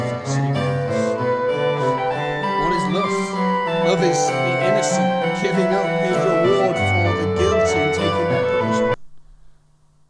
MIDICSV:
0, 0, Header, 1, 5, 480
1, 0, Start_track
1, 0, Key_signature, 1, "major"
1, 0, Tempo, 623701
1, 422, Time_signature, 12, 3, 24, 8
1, 3777, Tempo, 616016
1, 6919, End_track
2, 0, Start_track
2, 0, Title_t, "Violin"
2, 0, Program_c, 0, 40
2, 424, Note_on_c, 0, 74, 63
2, 486, Note_off_c, 0, 74, 0
2, 667, Note_on_c, 0, 72, 61
2, 902, Note_off_c, 0, 72, 0
2, 911, Note_on_c, 0, 71, 59
2, 1144, Note_off_c, 0, 71, 0
2, 1148, Note_on_c, 0, 74, 59
2, 1374, Note_off_c, 0, 74, 0
2, 1379, Note_on_c, 0, 83, 68
2, 1522, Note_on_c, 0, 79, 62
2, 1534, Note_off_c, 0, 83, 0
2, 1625, Note_on_c, 0, 81, 71
2, 1637, Note_off_c, 0, 79, 0
2, 1872, Note_on_c, 0, 83, 73
2, 1883, Note_off_c, 0, 81, 0
2, 2224, Note_off_c, 0, 83, 0
2, 2238, Note_on_c, 0, 86, 60
2, 2343, Note_on_c, 0, 84, 69
2, 2354, Note_off_c, 0, 86, 0
2, 2580, Note_off_c, 0, 84, 0
2, 2584, Note_on_c, 0, 83, 70
2, 2826, Note_on_c, 0, 81, 69
2, 2837, Note_off_c, 0, 83, 0
2, 2942, Note_off_c, 0, 81, 0
2, 2957, Note_on_c, 0, 78, 59
2, 3062, Note_off_c, 0, 78, 0
2, 3066, Note_on_c, 0, 79, 64
2, 3301, Note_on_c, 0, 78, 77
2, 3312, Note_off_c, 0, 79, 0
2, 3547, Note_on_c, 0, 76, 69
2, 3558, Note_off_c, 0, 78, 0
2, 3676, Note_on_c, 0, 78, 66
2, 3687, Note_off_c, 0, 76, 0
2, 3783, Note_off_c, 0, 78, 0
2, 3787, Note_on_c, 0, 79, 68
2, 4031, Note_on_c, 0, 78, 60
2, 4043, Note_off_c, 0, 79, 0
2, 4271, Note_on_c, 0, 76, 66
2, 4282, Note_off_c, 0, 78, 0
2, 4399, Note_on_c, 0, 79, 68
2, 4411, Note_off_c, 0, 76, 0
2, 4497, Note_off_c, 0, 79, 0
2, 4501, Note_on_c, 0, 78, 66
2, 4743, Note_on_c, 0, 76, 80
2, 4755, Note_off_c, 0, 78, 0
2, 4972, Note_on_c, 0, 74, 71
2, 4984, Note_off_c, 0, 76, 0
2, 5094, Note_off_c, 0, 74, 0
2, 5100, Note_on_c, 0, 76, 62
2, 5147, Note_off_c, 0, 76, 0
2, 5205, Note_on_c, 0, 78, 77
2, 5445, Note_off_c, 0, 78, 0
2, 5450, Note_on_c, 0, 74, 71
2, 5513, Note_off_c, 0, 74, 0
2, 5693, Note_on_c, 0, 74, 67
2, 5809, Note_on_c, 0, 76, 68
2, 5821, Note_off_c, 0, 74, 0
2, 5933, Note_off_c, 0, 76, 0
2, 5938, Note_on_c, 0, 78, 78
2, 6172, Note_off_c, 0, 78, 0
2, 6176, Note_on_c, 0, 74, 89
2, 6294, Note_off_c, 0, 74, 0
2, 6301, Note_on_c, 0, 71, 63
2, 6416, Note_off_c, 0, 71, 0
2, 6420, Note_on_c, 0, 73, 72
2, 6536, Note_off_c, 0, 73, 0
2, 6542, Note_on_c, 0, 69, 73
2, 6657, Note_on_c, 0, 71, 78
2, 6669, Note_off_c, 0, 69, 0
2, 6909, Note_off_c, 0, 71, 0
2, 6919, End_track
3, 0, Start_track
3, 0, Title_t, "Flute"
3, 0, Program_c, 1, 73
3, 0, Note_on_c, 1, 74, 74
3, 143, Note_off_c, 1, 74, 0
3, 423, Note_on_c, 1, 71, 59
3, 1831, Note_off_c, 1, 71, 0
3, 1862, Note_on_c, 1, 67, 53
3, 2565, Note_off_c, 1, 67, 0
3, 2580, Note_on_c, 1, 71, 60
3, 3284, Note_off_c, 1, 71, 0
3, 3297, Note_on_c, 1, 72, 55
3, 4017, Note_on_c, 1, 71, 64
3, 4029, Note_off_c, 1, 72, 0
3, 5241, Note_off_c, 1, 71, 0
3, 5444, Note_on_c, 1, 69, 65
3, 6173, Note_on_c, 1, 71, 71
3, 6184, Note_off_c, 1, 69, 0
3, 6919, Note_off_c, 1, 71, 0
3, 6919, End_track
4, 0, Start_track
4, 0, Title_t, "Harpsichord"
4, 0, Program_c, 2, 6
4, 0, Note_on_c, 2, 47, 52
4, 0, Note_on_c, 2, 69, 52
4, 159, Note_off_c, 2, 47, 0
4, 190, Note_on_c, 2, 49, 55
4, 388, Note_off_c, 2, 69, 0
4, 403, Note_off_c, 2, 49, 0
4, 410, Note_on_c, 2, 59, 37
4, 420, Note_on_c, 2, 67, 35
4, 432, Note_on_c, 2, 43, 41
4, 644, Note_off_c, 2, 43, 0
4, 676, Note_on_c, 2, 45, 38
4, 887, Note_off_c, 2, 45, 0
4, 911, Note_on_c, 2, 47, 41
4, 1125, Note_off_c, 2, 47, 0
4, 1147, Note_on_c, 2, 50, 42
4, 1362, Note_off_c, 2, 50, 0
4, 1391, Note_on_c, 2, 48, 36
4, 1603, Note_off_c, 2, 48, 0
4, 1624, Note_on_c, 2, 50, 46
4, 1838, Note_off_c, 2, 50, 0
4, 1863, Note_on_c, 2, 55, 37
4, 2077, Note_off_c, 2, 55, 0
4, 2105, Note_on_c, 2, 54, 41
4, 2318, Note_off_c, 2, 54, 0
4, 2346, Note_on_c, 2, 55, 44
4, 2558, Note_off_c, 2, 55, 0
4, 2574, Note_on_c, 2, 54, 42
4, 2791, Note_off_c, 2, 54, 0
4, 2819, Note_on_c, 2, 52, 41
4, 3034, Note_off_c, 2, 52, 0
4, 3054, Note_on_c, 2, 50, 47
4, 3261, Note_off_c, 2, 59, 0
4, 3266, Note_off_c, 2, 67, 0
4, 3271, Note_off_c, 2, 50, 0
4, 3275, Note_on_c, 2, 64, 38
4, 3287, Note_on_c, 2, 67, 41
4, 3297, Note_on_c, 2, 48, 40
4, 3513, Note_off_c, 2, 48, 0
4, 3535, Note_on_c, 2, 50, 42
4, 3751, Note_off_c, 2, 50, 0
4, 3772, Note_on_c, 2, 54, 38
4, 3990, Note_off_c, 2, 54, 0
4, 4015, Note_on_c, 2, 52, 45
4, 4231, Note_off_c, 2, 52, 0
4, 4251, Note_on_c, 2, 54, 44
4, 4469, Note_off_c, 2, 54, 0
4, 4494, Note_on_c, 2, 52, 47
4, 4694, Note_off_c, 2, 64, 0
4, 4700, Note_off_c, 2, 67, 0
4, 4700, Note_on_c, 2, 57, 39
4, 4711, Note_off_c, 2, 52, 0
4, 4712, Note_on_c, 2, 62, 35
4, 4726, Note_on_c, 2, 74, 38
4, 4737, Note_on_c, 2, 50, 44
4, 4951, Note_off_c, 2, 57, 0
4, 4953, Note_off_c, 2, 50, 0
4, 4975, Note_on_c, 2, 47, 43
4, 5191, Note_off_c, 2, 47, 0
4, 5212, Note_on_c, 2, 43, 48
4, 5429, Note_off_c, 2, 43, 0
4, 5455, Note_on_c, 2, 42, 47
4, 5672, Note_off_c, 2, 42, 0
4, 5694, Note_on_c, 2, 40, 48
4, 5911, Note_off_c, 2, 40, 0
4, 5935, Note_on_c, 2, 42, 44
4, 6133, Note_off_c, 2, 62, 0
4, 6140, Note_off_c, 2, 74, 0
4, 6152, Note_off_c, 2, 42, 0
4, 6154, Note_on_c, 2, 62, 41
4, 6165, Note_on_c, 2, 71, 42
4, 6178, Note_on_c, 2, 43, 48
4, 6393, Note_off_c, 2, 43, 0
4, 6420, Note_on_c, 2, 47, 46
4, 6634, Note_off_c, 2, 47, 0
4, 6662, Note_on_c, 2, 45, 49
4, 6875, Note_off_c, 2, 45, 0
4, 6919, Note_off_c, 2, 62, 0
4, 6919, Note_off_c, 2, 71, 0
4, 6919, End_track
5, 0, Start_track
5, 0, Title_t, "Cello"
5, 0, Program_c, 3, 42
5, 0, Note_on_c, 3, 47, 55
5, 175, Note_off_c, 3, 47, 0
5, 186, Note_on_c, 3, 49, 56
5, 420, Note_off_c, 3, 49, 0
5, 425, Note_on_c, 3, 43, 49
5, 487, Note_off_c, 3, 43, 0
5, 667, Note_on_c, 3, 45, 51
5, 902, Note_off_c, 3, 45, 0
5, 916, Note_on_c, 3, 47, 43
5, 978, Note_off_c, 3, 47, 0
5, 1150, Note_on_c, 3, 50, 46
5, 1383, Note_off_c, 3, 50, 0
5, 1390, Note_on_c, 3, 48, 43
5, 1452, Note_off_c, 3, 48, 0
5, 1633, Note_on_c, 3, 50, 53
5, 1862, Note_off_c, 3, 50, 0
5, 1867, Note_on_c, 3, 55, 47
5, 2098, Note_off_c, 3, 55, 0
5, 2106, Note_on_c, 3, 54, 42
5, 2337, Note_off_c, 3, 54, 0
5, 2347, Note_on_c, 3, 55, 48
5, 2578, Note_off_c, 3, 55, 0
5, 2583, Note_on_c, 3, 54, 51
5, 2816, Note_off_c, 3, 54, 0
5, 2820, Note_on_c, 3, 52, 48
5, 3052, Note_off_c, 3, 52, 0
5, 3057, Note_on_c, 3, 50, 42
5, 3293, Note_off_c, 3, 50, 0
5, 3300, Note_on_c, 3, 48, 54
5, 3534, Note_off_c, 3, 48, 0
5, 3538, Note_on_c, 3, 50, 53
5, 3771, Note_on_c, 3, 54, 50
5, 3783, Note_off_c, 3, 50, 0
5, 4010, Note_on_c, 3, 52, 52
5, 4021, Note_off_c, 3, 54, 0
5, 4242, Note_off_c, 3, 52, 0
5, 4247, Note_on_c, 3, 54, 45
5, 4487, Note_off_c, 3, 54, 0
5, 4494, Note_on_c, 3, 52, 51
5, 4731, Note_off_c, 3, 52, 0
5, 4739, Note_on_c, 3, 50, 51
5, 4801, Note_off_c, 3, 50, 0
5, 4977, Note_on_c, 3, 47, 46
5, 5040, Note_off_c, 3, 47, 0
5, 5219, Note_on_c, 3, 43, 55
5, 5463, Note_on_c, 3, 42, 59
5, 5475, Note_off_c, 3, 43, 0
5, 5693, Note_off_c, 3, 42, 0
5, 5698, Note_on_c, 3, 40, 54
5, 5760, Note_off_c, 3, 40, 0
5, 5939, Note_on_c, 3, 42, 54
5, 6173, Note_off_c, 3, 42, 0
5, 6176, Note_on_c, 3, 43, 57
5, 6239, Note_off_c, 3, 43, 0
5, 6421, Note_on_c, 3, 47, 62
5, 6484, Note_off_c, 3, 47, 0
5, 6655, Note_on_c, 3, 45, 61
5, 6890, Note_off_c, 3, 45, 0
5, 6894, Note_on_c, 3, 47, 66
5, 6919, Note_off_c, 3, 47, 0
5, 6919, End_track
0, 0, End_of_file